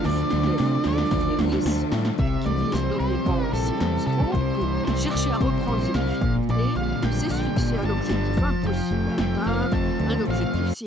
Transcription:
<<
  \new Staff \with { instrumentName = "Lead electric guitar" } { \time 4/4 \key c \mixolydian \tempo 4 = 111 d''4. d''4 r4. | e''8 d''8 c''8 c''4 a'4 a'8 | c''4 c''8 d''8 c''4 f''8. r16 | d''8 f''8 g''8 g''4 a''4 a''8 |
g''4 g''8 f''8 a''4 f''8. r16 | }
  \new Staff \with { instrumentName = "Tonewheel organ" } { \time 4/4 \key c \mixolydian <d' f' a'>1 | r1 | r1 | r1 |
r1 | }
  \new Staff \with { instrumentName = "Overdriven electric guitar" } { \time 4/4 \key c \mixolydian <d f a d'>8 <f a d'>8 <d f a d'>8 <f a d'>8 <d f a d'>4 <d f a d'>8 <f a d'>8 | c8 e8 g8 c'8 e'8 g8 c'8 e'8 | c8 e8 g8 c'8 e'8 g8 c'8 bes,8 | bes,8 d8 g8 d'8 f'8 g8 d'8 f8 |
f8 a8 a8 c'8 f'8 a8 c'8 f'8 | }
  \new Staff \with { instrumentName = "Distorted electric guitar" } { \clef bass \time 4/4 \key c \mixolydian <d a d'>2.~ <d a d'>8 r8 | c8 g8 c'8 c8 g8 c8 g8 e'8 | c8 g8 c'8 c8 g8 c8 g8 bes,8 | bes,8 g8 d'8 d8 g8 d8 g8 f8 |
f8 a8 c'8 f8 a8 f8 a8 f'8 | }
  \new Staff \with { instrumentName = "Fingered electric bass" } { \clef bass \time 4/4 \key c \mixolydian d,8 d,8 c8 d,8 d,8 d,8 d,8 a,8 | c,8 c,8 c,8 c,8 c8 bes,,8 e,8 c8 | c,8 c,8 c,8 c,8 c8 bes,,8 c,8 bes,,8 | bes,,8 bes,,8 bes,,8 bes,,8 bes,8 g,,8 g,,8 f,,8 |
f,,8 f,,8 f,,8 f,,8 f,8 d,8 a,,8 f,8 | }
  \new DrumStaff \with { instrumentName = "Drums" } \drummode { \time 4/4 <hho sn>8 <hho sn>16 sn16 <hho sn>8 <hho sn>16 sn16 <hho bd sn>8 <hho sn>16 sn16 <hho sn>8 <hho sn>16 sn16 | <hh bd>8 hh8 <hh sn>8 hh8 <hh bd>8 hh16 sn16 <hh sn>8 hh16 bd16 | <hh bd>8 hh8 <hh sn>8 hh8 <hh bd>8 hh16 sn16 <hh sn>8 <hh bd>16 sn16 | hh8 hh8 <hh sn>8 hh8 <hh bd>8 hh16 sn16 <hh sn>8 <hh bd>16 sn16 |
hh8 hh8 <hh sn>8 hh8 <hh bd>8 hh8 hh8 hh8 | }
>>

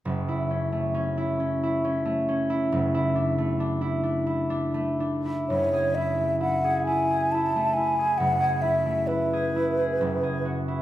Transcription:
<<
  \new Staff \with { instrumentName = "Flute" } { \time 3/4 \key fis \minor \tempo 4 = 67 r2. | r2. | cis''8 e''8 fis''8 gis''8 a''8 gis''8 | fis''8 e''8 b'4. r8 | }
  \new Staff \with { instrumentName = "Harp" } { \time 3/4 \key fis \minor fis,,16 e'16 cis'16 a16 cis'16 e'16 cis'16 e'16 cis'16 a16 cis'16 e'16 | fis,,16 e'16 d'16 a16 d'16 e'16 d'16 e'16 d'16 a16 d'16 e'16 | fis,,16 gis'16 e'16 a16 e'16 gis'16 e'16 gis'16 e'16 a16 e'16 gis'16 | fis,,16 gis'16 e'16 a16 e'16 gis'16 e'16 gis'16 fis,,16 gis'16 fis'16 e'16 | }
>>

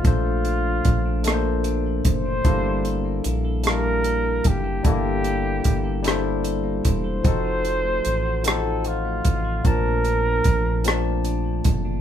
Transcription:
<<
  \new Staff \with { instrumentName = "Flugelhorn" } { \time 6/8 \key g \dorian \tempo 4. = 50 f'2 r8 c''8~ | c''4 r8 bes'4 g'8 | g'2 r8 c''8~ | c''4. a'8 f'4 |
bes'2 r4 | }
  \new Staff \with { instrumentName = "Clean electric guitar" } { \time 6/8 \key g \dorian bes,16 a16 d'16 f16 a16 d'16 bes,16 a16 d'16 f16 a16 d'16 | g16 e'16 a'16 bes16 e'16 a'16 g16 e'16 a'16 bes16 e'16 a'16 | g16 e'16 a'16 bes16 e'16 a'16 g16 e'16 a'16 bes16 e'16 a'16 | f16 ees'16 ges'16 a16 ees'16 ges'16 f16 ees'16 ges'16 a16 ees'16 ges'16 |
bes,16 a16 d'16 f16 a16 d'16 bes,16 a16 d'16 f16 a16 d'16 | }
  \new Staff \with { instrumentName = "Tine electric piano" } { \time 6/8 \key g \dorian <bes, a d' a' c''>4 r8 <bes, a d' a' bes' c''>4 r8 | <g bes d' e' a'>4 r8 <g bes d' e' a''>4 r8 | <g bes d' e' a'>4 r8 <g d' e' a' c''>4 r8 | <f c' ees' ges' a'>4 r8 <f c' ees' c'' ges''>4 r8 |
<bes, f c' d' a''>4 r8 <bes, f c' d' a''>4 r8 | }
  \new Staff \with { instrumentName = "Analog synth bass" } { \clef bass \time 6/8 \key g \dorian bes,,4 bes,,4. fis,,8 | g,,4 bes,,4. fis,,8 | g,,4 g,,4. e,,8 | f,,4 a,,4. a,,8 |
bes,,4 bes,,4. fis,,8 | }
  \new DrumStaff \with { instrumentName = "Drums" } \drummode { \time 6/8 <hh bd>8 hh8 <hh bd>8 <hh ss>8 hh8 <hh bd>8 | <hh bd>8 hh8 hh8 <hh ss>8 hh8 <hh bd>8 | <hh bd>8 hh8 <hh bd>8 <hh ss>8 hh8 <hh bd>8 | <hh bd>8 hh8 hh8 <hh ss>8 hh8 <hh bd>8 |
<hh bd>8 hh8 <hh bd>8 <hh ss>8 hh8 <hh bd>8 | }
>>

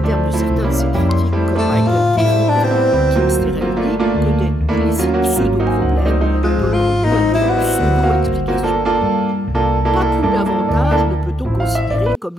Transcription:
<<
  \new Staff \with { instrumentName = "Tenor saxophone" } { \time 4/4 \key c \mixolydian \tempo 4 = 197 r1 | \key f \major r4 a4 f'4 e'4 | d'8 c'2. r8 | r1 |
r1 | r4 aes4 f'4 ees'4 | e'8 ges'2. r8 | r1 |
r1 | \key d \minor r1 | }
  \new Staff \with { instrumentName = "Grand piano" } { \time 4/4 \key c \mixolydian << { r2 r8 f''8 g''8 c'''8 | \key f \major r1 | r1 | r1 |
r2 r8 aes''8 ges''8 d''8 | r1 | r1 | r1 |
r2. d''8 g''8 | \key d \minor r2 f''8 e''8 d''8 b'8 | } \\ { <f a c' d'>8. r16 <f a c' e'>8. r16 <g bes des' e'>8. r16 <g bes des' e'>8. r16 | r16 <g a c' e'>8 r16 <g a c' d'>4. r8. <g a c' e'>8. | r16 <g b c' e'>16 r16 <g b c' e'>8 r16 <g b c' e'>8 r16 <fis ais c' eis'>4 r8 <fis ais c' eis'>16 | r16 <a bes d' f'>8 r16 <a bes d' f'>4. r8. <a bes d' e'>8. |
r16 <ges bes des' f'>16 r16 <ges bes des' ges'>8 r16 <ges bes des' f'>8 r16 <ges bes c' ees'>4 r8 <ges bes c' ees'>16 | r16 <f aes c' ees'>8 r16 <f aes c' f'>4. r8. <f aes c' ees'>8. | r16 <g b c' e'>16 r16 <g b c' e'>8 r16 <g b c' e'>8 r16 <ais c' fis' eis''>4 r8 <ais c' eis' fis'>16 | r16 <bes d' f' a'>8 r16 <bes d' f' a'>4. r8. <bes d' f' a'>8. |
r16 <bes d' e' a'>16 r16 <bes d' e' a'>8 r16 <bes d' e' a'>8 r16 <bes d' e' a'>4 r8 <bes d' e' a'>16 | r4. <f c' e'>2~ <f c' e'>8 | } >> }
  \new Staff \with { instrumentName = "Fingered electric bass" } { \clef bass \time 4/4 \key c \mixolydian d,4. c,4. f,4~ | \key f \major f,4. a,4. a,4~ | a,4. d,4. g,,4~ | g,,4. d,4. ees,4~ |
ees,4. aes,,4. des,4~ | des,4. aes,,4. a,,4~ | a,,4. d,4. g,,4~ | g,,4. g,4. c,4~ |
c,4. g,4. d,4~ | \key d \minor d,4. a,,4. a,,4 | }
>>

